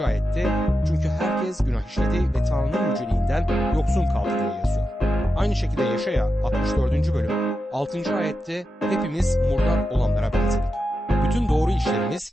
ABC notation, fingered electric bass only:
X:1
M:4/4
L:1/16
Q:"Swing 16ths" 1/4=79
K:Fm
V:1 name="Fingered electric bass" clef=bass
A,,,3 C,, E,,2 z2 A,,, z A,,, C,, B,,,2 z2 | F,,,3 A,,, C,,2 z2 A,,, z A,,, F,,, A,,,2 z2 | A,,,3 C,, E,,2 z8 z2 | F,,,2 A,,, z G,,,2 F,,,2 z2 A,,,2 B,,,2 z2 |]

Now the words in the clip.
ayette çünkü herkes günah işledi ve Tanrı'nın yüceliğinden yoksun kaldı diye yazıyor. Aynı şekilde Yaşaya 64. bölüm 6. ayette hepimiz murdar olanlara benzedik. Bütün doğru işlerimiz